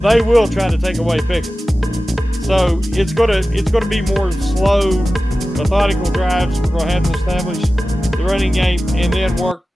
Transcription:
0.10 A#1, shaker
0.20 kick, cross-stick, shaker
0.34 C#4, shaker
0.44 A#1 D#4, shaker
0.60 shaker
0.69 G#3, kick, shaker
0.84 D#4, shaker
0.94 A#1, shaker
1.09 shaker
1.19 kick, cross-stick, shaker
1.34 E1, shaker
1.43 G#4, shaker
1.58 D#4, shaker
1.68 A#1 G#3, kick, shaker
1.83 D#4, cross-stick, shaker
1.93 D#4, shaker
2.08 A#1 C#4, shaker
2.18 A#3, kick, cross-stick, shaker
2.33 shaker
2.43 A#1 G#4, shaker
2.58 shaker
2.67 G#3, kick, shaker
2.82 D#4, shaker
2.92 A#1 D#3, shaker
3.07 D#3, shaker
3.17 kick, cross-stick, shaker
3.32 A#1 G#4, shaker
3.43 shaker
3.57 D#4, shaker
3.66 G#1 D#3 F#3 G#3 B3 F#4, kick, shaker
3.81 cross-stick, muted conga, shaker
3.91 D#3, shaker
4.06 G#1, muted conga, high conga, shaker
4.16 kick, cross-stick, shaker
4.31 C#4, shaker
4.41 G#1 D#4, muted conga, shaker
4.56 shaker
4.65 G#3, kick, muted conga, shaker
4.81 D#4, shaker
4.90 G#1, muted conga, high conga, shaker
5.05 high conga, shaker
5.15 kick, cross-stick, shaker
5.30 D#1, low conga, shaker
5.40 G#4, high conga, shaker
5.55 D#4, muted conga, low conga, shaker
5.65 G#1 G#3 G#4, kick, shaker
5.80 D#4, cross-stick, muted conga, shaker
5.90 D#4, shaker
6.05 G#1 C#4, muted conga, high conga, shaker
6.15 kick, cross-stick, shaker
6.30 shaker
6.39 G#1 G#4, muted conga, low conga, shaker
6.55 shaker
6.64 G#3, kick, muted conga, high conga, shaker
6.79 D#4, high conga, shaker
6.89 G#1 D#3, muted conga, shaker
7.04 high conga, low conga, shaker
7.14 kick, cross-stick, shaker
7.29 D#1 G#3, high conga, shaker
7.38 high conga, shaker
7.53 D#4, muted conga, shaker
7.63 A#1 C#3 G#3 A#3, kick, shaker
7.78 cross-stick, muted conga, shaker
7.88 D#3, shaker
8.03 A#1, muted conga, high conga, shaker
8.13 A#3, kick, cross-stick, shaker
8.28 C#4, shaker
8.38 A#1 D#4, muted conga, shaker
8.53 shaker
8.63 G#3, kick, muted conga, shaker
8.78 D#4, shaker
8.87 A#1, muted conga, high conga, shaker
9.02 high conga, shaker
9.12 A#3, kick, cross-stick, muted conga, shaker
9.27 E1, low conga, shaker
9.37 G#4, high conga, shaker

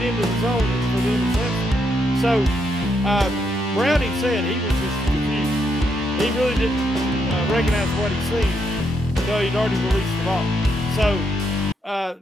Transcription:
Already playing: A#1 A#2 F3 A#3
0.22 snare, open hi-hat
0.60 B1 B2 F#3 B3, kick
0.80 snare
0.97 open hi-hat
1.34 A1 A2 E3 A3, kick, crash
1.71 C2 C3 G3 C4, kick
2.46 F2 F3 C4 F4, kick, open hi-hat
2.82 C2 C3 G3
3.19 G2 G3 D4 G4, kick, snare, open hi-hat
3.23 G4
3.78 snare
3.95 F2 F3 C4 F4, kick, open hi-hat
4.70 C2 C3 G3 C4, kick, open hi-hat
5.07 D2 D3 A3 D4, kick
5.44 open hi-hat
5.82 D2 D3 A3 D4, kick
6.19 snare, open hi-hat
6.57 C2 C3 G3 C4, kick
6.77 snare
6.95 snare
7.12 high tom
7.29 D2 D3 A3 D4, mid tom
7.50 floor tom
7.68 E1 E2 B2 E3, kick, crash
8.43 A1 A2 E3 A3, kick, open hi-hat
8.78 E1 E2 B2
9.16 B1 B2 F#3 B3, kick, snare, open hi-hat
9.73 snare
9.90 A1 A2 E3 A3, kick, open hi-hat
10.65 E1 E2 B2 E3, kick, open hi-hat
11.01 G1 G2 D3 G3, kick
11.39 open hi-hat

